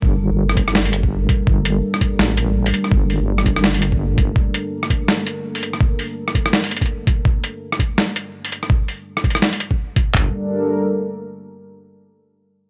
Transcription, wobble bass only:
0.02 G1
0.31 G1
1.47 G1
2.20 A1
2.91 G1
3.20 G1
4.18 G1
10.14 G1

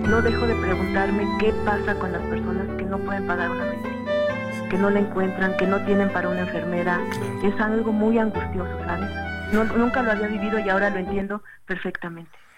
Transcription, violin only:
0.04 F#6
0.27 E6
0.51 D6
0.74 C6
0.98 A5
1.22 B5
1.46 A5
3.61 B5
4.30 A5
4.98 F#5
5.65 G5
6.32 A5
6.98 B5
7.66 G5
8.35 F#5
9.02 E5
9.69 A5
10.38 G5

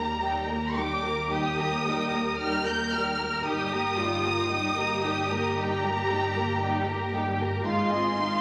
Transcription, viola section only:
Already playing: A#3 G4
0.23 G3 D#4
0.50 A#3 G4
0.78 G3 D#4
1.05 A#3 G4
1.33 G3 D#4
1.60 A#3 G4
1.88 G3 D#4
2.15 A#3 G4
2.41 G3 D#4
2.67 A#3 G4
2.94 G3 D#4
3.21 A#3 G4
3.46 G3 D#4
3.73 A#3 G4
3.98 G3 D#4
4.25 A#3 G4
4.51 G3 D#4
4.78 A#3 G4
5.04 G3 D#4
5.31 A#3 G4
5.59 G3 D#4
5.84 A#3 G4
6.11 G3 D#4
6.36 A#3 G4
6.62 G3 D#4
6.88 A#3 G4
7.14 G3 D#4
7.39 A#3 G4
7.65 G#3 D#4
7.93 C4 F4
8.18 G#3 D#4

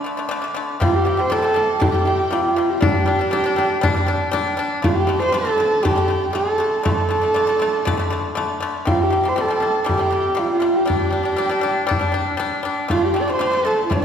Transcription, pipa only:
0.04 D3 A3
0.17 D3 A3
0.29 D3 A3
0.42 D3 A3
0.54 D3 A3
0.80 C3 G3
1.05 C3 G3
1.17 C3 G3
1.30 C3 G3
1.42 C3 G3
1.54 C3 G3
1.80 C3 G3
1.92 C3 G3
2.05 C3 G3
2.31 C3 G3
2.56 C3 G3
2.81 G3 D4
3.06 G3 D4
3.19 G3 D4
3.31 G3 D4
3.44 G3 D4
3.56 G3 D4
3.81 G3 D4
3.94 G3 D4
4.07 G3 D4
4.31 G3 D4
4.57 G3 D4
4.82 D3 A3
5.07 D3 A3
5.20 D3 A3
5.32 D3 A3
5.45 D3 A3
5.58 D3 A3
5.83 D3 A3
5.96 D3 A3
6.08 D3 A3
6.33 D3 A3
6.58 D3 A3
6.83 D3 A3
7.09 D3 A3
7.21 D3 A3
7.34 D3 A3
7.47 D3 A3
7.59 D3 A3
7.85 D3 A3
7.97 D3 A3
8.10 D3 A3
8.35 D3 A3
8.60 D3 A3
8.85 C3 G3
9.10 C3 G3
9.23 C3 G3
9.36 C3 G3
9.48 C3 G3
9.60 C3 G3
9.84 C3 G3
9.98 C3 G3
10.10 C3 G3
10.35 C3 G3
10.60 C3 G3
10.86 G3 D4
11.11 G3 D4
11.23 G3 D4
11.37 G3 D4
11.49 G3 D4
11.61 G3 D4
11.87 G3 D4
11.99 G3 D4
12.12 G3 D4
12.37 G3 D4
12.63 G3 D4
12.88 D3 A3
13.14 D3 A3
13.28 D3 A3
13.39 D3 A3
13.52 D3 A3
13.65 D3 A3
13.90 D3 A3

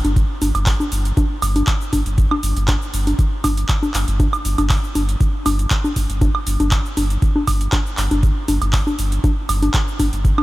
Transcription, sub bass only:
0.04 G1
0.42 G1
0.55 G1
0.92 G1
1.42 G1
1.93 G1
2.06 G1
2.43 G1
2.57 G1
2.94 G1
3.44 G1
3.94 G1
4.08 G1
4.45 G1
4.58 G1
4.95 G1
5.46 G1
5.96 G1
6.10 G1
6.47 G1
6.60 G1
6.97 G1
7.47 G1
7.98 G1
8.11 G1
8.48 G1
8.62 G1
8.99 G1
9.49 G1
9.99 G1
10.13 G1

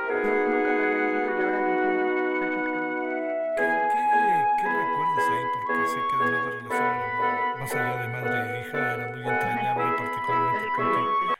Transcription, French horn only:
0.11 D#4
1.30 D#4
3.60 B3
4.13 B3
4.66 B3
5.19 B3
5.70 B3
6.20 B3
6.72 B3
7.22 B3
7.73 B3
8.24 B3
8.75 B3
9.26 B3
9.78 B3
10.28 B3
10.77 B3
11.29 B3

